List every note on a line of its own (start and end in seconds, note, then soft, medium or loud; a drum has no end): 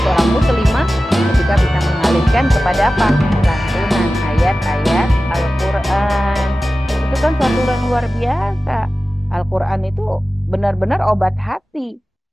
0.00 0.12 C2 medium
0.00 0.17 C3 medium
0.00 0.17 E3 loud
0.00 0.18 A3 loud
0.00 0.19 E4 loud
0.05 0.41 D5 loud
0.18 0.35 C2 loud
0.18 0.40 C3 medium
0.18 0.41 E3 medium
0.18 0.41 A3 loud
0.18 0.42 E4 loud
0.18 snare loud
0.18 closed hi-hat loud
0.18 tambourine loud
0.41 0.57 C2 medium
0.41 0.63 C3 medium
0.41 0.64 E3 loud
0.41 0.64 A3 loud
0.41 0.65 E4 medium
0.41 0.62 E5 medium
0.41 kick medium
0.41 closed hi-hat medium
0.63 0.97 C2 loud
0.63 0.86 C3 medium
0.63 0.87 E3 loud
0.63 0.87 A3 loud
0.63 0.88 E4 loud
0.63 1.11 E5 loud
0.63 kick medium
0.63 closed hi-hat medium
0.87 1.09 C3 medium
0.87 1.10 E3 loud
0.87 1.10 A3 medium
0.87 1.11 E4 loud
0.87 closed hi-hat medium
1.09 1.27 G2 medium
1.09 1.33 C3 loud
1.09 1.33 E3 medium
1.09 1.34 A3 loud
1.09 1.34 E4 loud
1.09 1.57 G5 loud
1.09 snare loud
1.09 closed hi-hat loud
1.09 tambourine loud
1.34 1.50 C#2 loud
1.34 1.56 C3 medium
1.34 1.56 E3 medium
1.34 1.56 A3 medium
1.34 1.56 E4 loud
1.34 kick medium
1.34 closed hi-hat medium
1.57 1.89 D2 medium
1.57 1.78 D3 medium
1.57 1.78 F#3 loud
1.57 1.79 A3 loud
1.57 1.80 D4 loud
1.57 2.00 F#5 loud
1.57 kick loud
1.57 closed hi-hat loud
1.79 2.01 D3 medium
1.79 2.02 F#3 medium
1.79 2.03 A3 loud
1.79 2.03 D4 loud
1.79 closed hi-hat medium
2.02 2.20 D2 loud
2.02 2.25 D3 medium
2.02 2.26 F#3 loud
2.02 2.26 A3 medium
2.02 2.26 D4 loud
2.02 2.27 D5 medium
2.02 snare loud
2.02 closed hi-hat loud
2.02 tambourine loud
2.26 2.43 D2 medium
2.26 2.48 D3 medium
2.26 2.49 F#3 loud
2.26 2.49 A3 medium
2.26 2.49 D4 medium
2.26 3.16 G5 loud
2.26 kick medium
2.26 closed hi-hat medium
2.49 2.66 G1 loud
2.49 2.71 G2 medium
2.49 2.72 D3 medium
2.49 2.72 G3 medium
2.49 2.73 B3 loud
2.49 2.73 D4 loud
2.49 kick medium
2.49 closed hi-hat loud
2.72 2.90 G1 loud
2.72 2.95 G2 medium
2.72 2.95 D3 medium
2.72 2.96 G3 medium
2.72 2.96 B3 medium
2.72 2.96 D4 medium
2.72 closed hi-hat medium
2.96 3.12 G1 medium
2.96 3.18 G2 loud
2.96 3.19 D3 medium
2.96 3.19 G3 medium
2.96 3.19 B3 loud
2.96 3.20 D4 loud
2.96 snare medium
3.09 high tom medium
3.19 3.36 G1 medium
3.19 3.41 G2 medium
3.19 3.42 D3 medium
3.19 3.41 G3 medium
3.19 3.42 B3 medium
3.19 3.42 D4 loud
3.19 mid tom loud
3.32 floor tom loud
3.43 3.85 G1 medium
3.43 3.66 G3 medium
3.43 3.66 B3 medium
3.43 3.66 E4 medium
3.43 3.67 B4 medium
3.43 3.67 D5 loud
3.43 kick loud
3.43 crash medium
3.67 3.89 G3 medium
3.67 3.89 B3 medium
3.67 3.90 E4 medium
3.67 3.90 B4 medium
3.67 3.90 D5 medium
3.67 snare soft
3.67 closed hi-hat medium
3.90 4.11 G1 medium
3.90 4.13 G3 medium
3.90 4.13 B3 medium
3.90 4.13 E4 medium
3.90 4.13 B4 medium
3.90 4.14 D5 medium
3.90 snare loud
3.90 closed hi-hat medium
3.90 tambourine loud
4.13 4.34 G1 medium
4.13 4.36 G3 medium
4.13 4.36 B3 medium
4.13 4.37 E4 medium
4.13 4.37 B4 medium
4.13 4.37 D5 medium
4.13 closed hi-hat medium
4.36 4.59 G1 medium
4.36 4.60 G3 medium
4.36 4.60 B3 medium
4.36 4.60 E4 medium
4.36 4.61 B4 medium
4.36 4.61 D5 medium
4.36 kick medium
4.36 closed hi-hat medium
4.61 4.82 G1 medium
4.61 4.85 G3 medium
4.61 4.84 B3 medium
4.61 4.85 E4 medium
4.61 4.85 B4 medium
4.61 4.86 D5 medium
4.61 closed hi-hat soft
4.85 5.28 B1 medium
4.85 5.09 G3 medium
4.85 5.09 B3 medium
4.85 5.09 E4 medium
4.85 5.09 B4 medium
4.85 5.10 D5 medium
4.85 snare loud
4.85 closed hi-hat medium
4.85 tambourine loud
5.09 5.33 G3 medium
5.09 5.33 B3 medium
5.09 5.33 E4 medium
5.09 5.33 B4 medium
5.09 5.33 D5 medium
5.09 kick medium
5.09 closed hi-hat medium
5.33 5.78 C2 medium
5.33 5.57 C3 medium
5.33 5.58 G3 medium
5.33 5.58 C4 medium
5.33 5.59 D#4 medium
5.33 5.59 G4 medium
5.33 5.59 D#5 medium
5.33 closed hi-hat medium
5.59 5.82 C3 medium
5.59 5.83 G3 medium
5.59 5.83 C4 medium
5.59 5.84 D#4 medium
5.59 5.84 G4 medium
5.59 5.84 D#5 medium
5.59 closed hi-hat medium
5.83 6.07 C2 medium
5.83 6.08 C3 medium
5.83 6.08 G3 medium
5.83 6.09 C4 medium
5.83 6.09 D#4 medium
5.83 6.09 G4 medium
5.83 6.10 D#5 medium
5.83 closed hi-hat medium
6.09 6.32 C2 medium
6.09 6.33 C3 medium
6.09 6.34 G3 medium
6.09 6.34 C4 medium
6.09 6.35 D#4 medium
6.09 6.35 G4 medium
6.09 6.35 D#5 medium
6.09 closed hi-hat medium
6.34 6.59 C2 medium
6.34 6.59 C3 medium
6.34 6.60 G3 medium
6.34 6.60 C4 medium
6.34 6.61 D#4 medium
6.34 6.61 G4 medium
6.34 6.62 D#5 medium
6.34 closed hi-hat medium
6.61 6.85 C2 medium
6.61 6.86 C3 medium
6.61 6.87 G3 medium
6.61 6.87 C4 medium
6.61 6.88 D#4 medium
6.61 6.88 G4 medium
6.61 6.88 D#5 medium
6.61 closed hi-hat medium
6.87 7.36 C2 medium
6.87 7.14 C3 medium
6.87 7.14 G3 medium
6.87 7.15 C4 medium
6.87 7.15 D#4 medium
6.87 7.15 G4 medium
6.87 7.16 D#5 medium
6.87 closed hi-hat medium
7.15 7.41 C3 medium
7.15 7.40 G3 medium
7.15 7.41 C4 medium
7.15 7.41 D#4 medium
7.15 7.42 G4 medium
7.15 7.42 D#5 medium
7.15 closed hi-hat medium
7.41 11.46 G1 medium
7.41 11.47 G3 medium
7.41 11.49 B3 medium
7.41 11.49 E4 medium
7.41 11.51 B4 medium
7.41 11.51 D5 medium
7.41 snare medium
7.41 open hi-hat medium